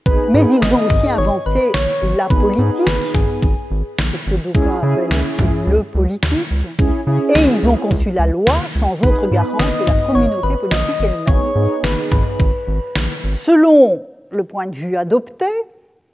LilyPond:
<<
  \new Staff \with { instrumentName = "Soft synth lead" } { \time 4/4 \key gis \minor \tempo 4 = 107 b'4 dis''4 cis''8 b'8 cis''4 | b'4 b'8 gis'4. r4 | r1 | r1 |
b'4 dis''4 cis''8 b'8 dis''4 | cis''4 b'8 b'4. r4 | }
  \new Staff \with { instrumentName = "Analog polysynth" } { \time 4/4 \key gis \minor <b dis' gis'>8 <b dis' gis'>4. r2 | <b dis' gis'>8 <b dis' gis'>4. r2 | <cis' e' gis'>8 <cis' e' gis'>4. r2 | <cis' e' gis'>8 <cis' e' gis'>4. r2 |
<b dis' gis'>8 <b dis' b'>4. r2 | <b dis' gis'>8 <b dis' gis'>4. r2 | }
  \new Staff \with { instrumentName = "Analog synth bass" } { \clef bass \time 4/4 \key gis \minor gis,,16 r16 gis,16 r16 gis,,16 r16 gis,,16 r16 gis,,16 r16 gis,,16 r16 ais,,16 r16 gis,,16 r16 | gis,,16 r16 gis,16 r16 gis,,16 r16 gis,,16 r16 gis,,16 r16 gis,,16 r16 ais,,16 r16 gis,,16 r16 | cis,16 r16 cis16 r16 cis,16 r16 cis,16 r16 cis,16 r16 cis,16 r16 dis,16 r16 cis,16 r16 | cis,16 r16 cis16 r16 cis,16 r16 cis,16 r16 cis,16 r16 cis,16 r16 dis,16 r16 cis,16 r16 |
gis,,16 r16 gis,16 r16 gis,,16 r16 gis,,16 r16 gis,,16 r16 gis,,16 r16 ais,,16 r16 gis,,16 r16 | gis,,16 r16 gis,16 r16 gis,,16 r16 gis,,16 r16 gis,,16 r16 gis,,16 r16 ais,,16 r16 gis,,16 r16 | }
  \new DrumStaff \with { instrumentName = "Drums" } \drummode { \time 4/4 bd4 sn8 <bd toml>8 r4 sn4 | bd4 sn8 <bd toml>8 bd4 sn4 | bd4 sn8 <bd toml>8 r4 sn4 | bd4 sn4 bd4 sn4 |
bd4 sn8 <bd toml>8 r4 sn4 | bd4 sn8 <bd toml>8 bd4 sn4 | }
>>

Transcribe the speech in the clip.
mais ils ont aussi inventé la politique, ce que d'aucuns appellent aussi le politique, et ils ont conçu la loi sans autre garant que la communauté politique elle-même. Selon le point de vue adopté,